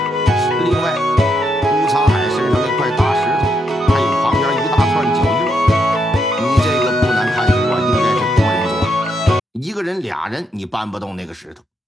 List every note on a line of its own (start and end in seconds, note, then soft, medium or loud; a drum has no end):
0.00 0.25 G#2 medium
0.00 0.25 D#3 medium
0.00 0.26 B3 medium
0.00 0.26 F#4 medium
0.00 0.11 B5 medium
0.06 bodhran medium
0.12 0.29 B4 medium
0.12 0.29 B5 medium
0.26 0.70 B2 medium
0.26 0.71 D#3 medium
0.26 0.71 B3 medium
0.26 0.72 F#4 loud
0.26 0.52 G#4 medium
0.26 0.52 G#5 loud
0.26 bodhran medium
0.50 0.74 B4 medium
0.50 0.69 B5 medium
0.70 1.17 B2 medium
0.70 1.17 D#3 medium
0.70 1.17 B3 medium
0.70 1.18 F#4 medium
0.70 0.97 D#5 medium
0.70 0.99 D#6 medium
0.70 bodhran medium
0.96 1.17 C#5 medium
0.96 1.19 C#6 medium
0.96 bodhran medium
1.17 1.61 G#2 medium
1.17 1.62 E3 medium
1.17 1.63 C#4 medium
1.17 1.63 E4 loud
1.17 1.42 B4 medium
1.17 1.43 B5 medium
1.17 bodhran medium
1.41 1.63 A4 medium
1.41 1.62 A5 medium
1.62 2.07 G#2 medium
1.62 2.08 E3 medium
1.62 2.08 C#4 medium
1.62 2.08 E4 medium
1.62 1.79 G#4 medium
1.62 2.10 G#5 medium
1.62 bodhran medium
1.77 1.92 A4 medium
1.87 2.08 G#4 medium
1.87 bodhran medium
2.07 2.51 A2 medium
2.07 2.52 D#3 medium
2.07 2.53 B3 medium
2.07 2.53 F#4 loud
2.07 2.32 A4 medium
2.07 2.13 B5 loud
2.07 bodhran medium
2.12 2.32 A5 loud
2.31 2.51 C#5 medium
2.31 2.38 D#6 medium
2.37 2.56 C#6 medium
2.52 2.76 A2 medium
2.52 2.77 D#3 medium
2.52 2.78 B3 medium
2.52 2.79 F#4 medium
2.52 2.65 D#5 medium
2.52 2.66 D#6 loud
2.52 bodhran medium
2.64 2.99 B4 medium
2.64 2.87 B5 medium
2.77 2.97 A2 soft
2.77 2.98 D#3 medium
2.77 2.97 B3 medium
2.77 2.98 F#4 medium
2.77 bodhran soft
2.89 2.98 A5 medium
2.97 3.42 G#2 medium
2.97 3.43 E3 medium
2.97 3.43 B3 medium
2.97 3.44 F#4 medium
2.97 3.67 G#4 medium
2.97 3.09 G5 medium
2.97 bodhran medium
3.09 3.57 G#5 medium
3.23 bodhran soft
3.43 3.67 G#2 medium
3.43 3.68 E3 medium
3.43 3.68 B3 medium
3.43 3.69 F#4 medium
3.43 bodhran medium
3.68 3.87 G#2 medium
3.68 3.87 E3 medium
3.68 3.88 B3 medium
3.68 3.89 F#4 medium
3.68 bodhran medium
3.80 3.88 D#6 medium
3.87 4.32 G#2 medium
3.87 4.34 E3 medium
3.87 4.33 C#4 medium
3.87 4.35 E4 medium
3.87 4.30 C#5 medium
3.87 4.33 C#6 loud
3.87 bodhran medium
4.12 bodhran medium
4.31 4.77 G#2 medium
4.31 4.78 E3 medium
4.31 4.79 C#4 medium
4.31 4.79 E4 medium
4.31 4.59 B4 medium
4.31 4.58 B5 medium
4.31 bodhran medium
4.56 4.79 A4 medium
4.56 4.80 A5 medium
4.56 bodhran medium
4.78 5.21 G#2 medium
4.78 5.22 E3 medium
4.78 5.23 B3 medium
4.78 5.23 E4 loud
4.78 5.02 G#4 medium
4.78 5.02 G#5 loud
4.78 bodhran medium
5.03 5.26 G#4 medium
5.03 5.22 G#5 medium
5.03 bodhran medium
5.22 5.67 G#2 medium
5.22 5.67 E3 medium
5.22 5.68 B3 medium
5.22 5.69 E4 medium
5.22 5.50 B4 medium
5.22 5.52 B5 medium
5.22 bodhran medium
5.47 5.68 C#5 medium
5.47 5.69 C#6 loud
5.47 bodhran medium
5.68 6.12 A2 medium
5.68 6.13 E3 medium
5.68 6.13 C#4 medium
5.68 6.14 E4 medium
5.68 5.95 C#5 medium
5.68 5.96 C#6 loud
5.68 bodhran medium
5.93 6.13 A4 medium
5.93 6.17 A5 medium
5.93 bodhran medium
6.14 6.57 A2 medium
6.14 6.58 E3 medium
6.14 6.58 C#4 medium
6.14 6.59 E4 medium
6.14 6.39 B4 medium
6.14 6.33 B5 loud
6.14 bodhran medium
6.31 6.40 D#6 medium
6.38 6.60 C#5 medium
6.38 6.44 D#6 medium
6.38 bodhran medium
6.43 6.62 C#6 loud
6.57 7.02 B2 medium
6.57 7.02 D#3 medium
6.57 7.03 B3 loud
6.57 7.03 F#4 medium
6.57 7.04 D#5 medium
6.57 6.88 D#6 loud
6.57 bodhran medium
6.82 bodhran medium
6.86 7.05 F#6 loud
7.02 7.25 B2 medium
7.02 7.26 D#3 medium
7.02 7.27 B3 medium
7.02 7.28 F#4 medium
7.02 7.18 F#5 medium
7.02 bodhran medium
7.06 7.22 F#6 medium
7.21 7.37 G#6 medium
7.27 7.46 B2 medium
7.27 7.47 D#3 medium
7.27 7.47 B3 soft
7.27 7.48 F#4 medium
7.27 bodhran medium
7.33 7.49 F#5 medium
7.33 7.53 F#6 medium
7.38 bodhran medium
7.47 7.91 B2 medium
7.47 7.92 D#3 medium
7.47 7.92 B3 medium
7.47 7.93 F#4 medium
7.47 7.63 D#5 medium
7.47 bodhran medium
7.52 7.65 D#6 loud
7.64 7.82 E6 medium
7.72 7.79 C#5 medium
7.72 bodhran medium
7.77 7.94 D#5 medium
7.77 7.99 D#6 loud
7.92 8.15 B2 medium
7.92 8.16 D#3 medium
7.92 8.17 B3 medium
7.92 8.18 F#4 medium
7.92 8.17 C#5 medium
7.92 bodhran medium
7.98 8.22 C#6 loud
8.16 8.36 B2 medium
8.16 8.37 D#3 soft
8.16 8.37 B3 medium
8.16 8.38 F#4 medium
8.16 8.38 B4 medium
8.16 bodhran medium
8.21 8.39 B5 medium
8.36 8.80 A2 medium
8.36 8.81 E3 medium
8.36 8.82 C#4 medium
8.36 8.83 E4 medium
8.36 8.63 A4 medium
8.36 bodhran medium
8.40 8.66 A5 loud
8.61 8.84 E5 medium
8.61 8.87 E6 loud
8.61 bodhran medium
8.82 9.26 A2 medium
8.82 9.27 E3 medium
8.82 9.27 C#4 medium
8.82 9.28 E4 medium
8.82 9.06 C#5 medium
8.82 9.03 C#6 loud
8.82 bodhran medium
9.02 9.10 F#6 medium
9.06 9.28 E5 loud
9.06 9.30 E6 medium
9.06 bodhran soft
9.27 9.40 B2 medium
9.27 9.40 D#3 medium
9.27 9.40 B3 medium
9.27 9.40 F#4 medium
9.27 9.40 C#5 medium
9.27 9.40 C#6 loud
9.27 bodhran medium